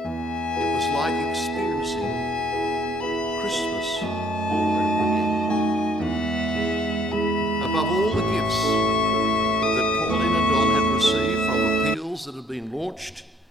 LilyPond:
<<
  \new Staff \with { instrumentName = "Violin" } { \time 4/4 \key e \major \tempo 4 = 61 gis''4. a''8 gis''4 b''4 | a''4. gis''8 fis''4 b''4 | cis'''4. dis'''8 cis'''4 e'''4 | }
  \new Staff \with { instrumentName = "Violin" } { \time 4/4 \key e \major e''2 e''4 e''4 | dis''2 e''4 e''4 | e''2 e''4 e''4 | }
  \new Staff \with { instrumentName = "Grand piano" } { \time 4/4 \key e \major e,8 <b e' gis'>8 <b e' gis'>8 <b e' gis'>8 b,8 <b e' gis'>8 <b e' gis'>8 <b e' gis'>8 | fis,8 <a dis' fis'>8 <a dis' fis'>8 <a dis' fis'>8 e,8 <gis e' gis'>8 <gis e' gis'>8 <gis e' gis'>8 | a,,8 <cis' e' a'>8 <cis' e' a'>8 <cis' e' a'>8 e,8 <cis' e' a'>8 <cis' e' a'>8 <cis' e' a'>8 | }
  \new Staff \with { instrumentName = "Cello" } { \time 4/4 \key e \major b2 b4 b4 | a2 gis4 gis4 | a2 a4 a4 | }
>>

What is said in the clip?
It was like experiencing Christmas all over again. Above all the gifts that Pauline and Don had received from appeals that had been launched